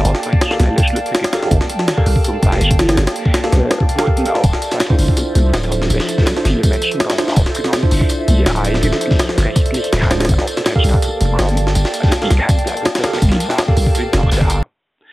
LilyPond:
<<
  \new Staff \with { instrumentName = "Tine electric piano" } { \time 4/4 \key g \dorian \tempo 4 = 164 <g' a' bes' f''>4~ <g' a' bes' f''>16 <g' a' bes' f''>16 r2 <g' a' bes' f''>8 | r4 r16 <g' a' bes' f''>2~ <g' a' bes' f''>8.~ | <g' a' bes' f''>4~ <g' a' bes' f''>16 <g' a' bes' f''>16 r4 r16 <g' a' bes' f''>4~ <g' a' bes' f''>16 | r4 r16 <d' e' f' c''>2~ <d' e' f' c''>8.~ |
<d' e' f' c''>4~ <d' e' f' c''>16 <d' e' f' c''>16 r2 <d' e' f' c''>8 | r4 r16 <d' e' f' c''>2~ <d' e' f' c''>8.~ | <d' e' f' c''>4~ <d' e' f' c''>16 r2 r16 <d' e' f' c''>8 | r4 r16 <g' a' bes' f''>2~ <g' a' bes' f''>8.~ |
<g' a' bes' f''>4~ <g' a' bes' f''>16 <g' a' bes' f''>16 r2 <g' a' bes' f''>8 | r4 r16 <g' a' bes' f''>2~ <g' a' bes' f''>8. | }
  \new Staff \with { instrumentName = "808-style bass" } { \clef bass \time 4/4 \key g \dorian g,,8 r4 c,8 r2 | g,,8 r4 c,8 r8 f,,8 g,,4 | g,,8 r4 c,8 r2 | d,,8 r4 g,,8 r8 c,8 d,,4 |
d,,8 r4 g,,8 r2 | d,,8 r4 g,,8 r8 c,8 d,,4 | d,,8 r4 g,,8 r4 d,,4 | g,,8 r4 c,8 r8 f,,8 g,,4 |
g,,8 r4 c,8 r2 | g,,8 r4 c,8 r8 f,,8 g,,4 | }
  \new DrumStaff \with { instrumentName = "Drums" } \drummode { \time 4/4 hh16 sn16 hh16 bd16 <hh sn>16 sn16 <hh sn>8 <hh bd>16 hh16 hh16 hh16 <hh sn>16 <hh sn>16 <hh sn>16 sn16 | <hh bd>16 sn16 hh16 sn16 <hh sn>16 bd16 hho16 bd16 hh8 <hh bd>16 sn16 hh16 <hh bd>16 <hh sn>16 <hh sn>16 | <hh sn>16 <hh sn>16 hh16 bd16 <hh sn>16 sn16 <hh sn>8 <hh sn>16 bd16 hh16 <hh sn>16 bd16 hh16 hh16 sn16 | <hh bd tamb>16 sn16 <hh tamb>16 <hh sn>16 <hh sn tamb>16 bd16 <hho tamb>16 bd16 <hh tamb>8 <hh tamb>8 <hh sn tamb>16 hh16 <hh tamb>16 sn16 |
<hh tamb>16 sn16 <hh tamb>16 <bd sn>16 <hh sn tamb>16 sn16 <hh sn tamb>8 <hh bd tamb>16 hh16 <hh tamb>16 hh16 <hh sn tamb>16 <hh sn>16 <hh sn tamb>16 <sn tamb>16 | <hh bd tamb>16 sn16 <hh tamb>16 <hh sn>16 <hh sn tamb>16 bd16 <hho tamb>16 bd16 <hh tamb>8 <hh tamb>8 <hh sn tamb>16 hh16 <hh tamb>16 sn16 | <hh tamb>16 sn16 <hh tamb>16 <bd sn>16 <hh sn tamb>16 sn16 <hh sn tamb>8 <hh bd tamb>16 hh16 <hh tamb>16 hh16 <hh sn tamb>16 <bd sn>16 <hh sn tamb>16 <hh sn>32 <hh sn>32 | <hh bd tamb>16 sn16 <hh tamb>16 <hh sn>16 <hh sn tamb>16 bd16 <hho tamb>16 bd16 <hh tamb>8 <hh tamb>8 <hh sn tamb>16 hh16 <hh tamb>16 sn16 |
<hh tamb>16 sn16 <hh tamb>16 <bd sn>16 <hh sn tamb>16 sn16 <hh sn tamb>8 <hh bd tamb>16 hh16 <hh tamb>16 hh16 <hh sn tamb>16 <hh sn>16 <hh sn tamb>16 <sn tamb>16 | <hh bd tamb>16 sn16 <hh tamb>16 <hh sn>16 <hh sn tamb>16 bd16 <hho tamb>16 bd16 <hh tamb>8 <hh sn tamb>16 bd16 <hho sn tamb>16 bd16 <hh tamb>8 | }
>>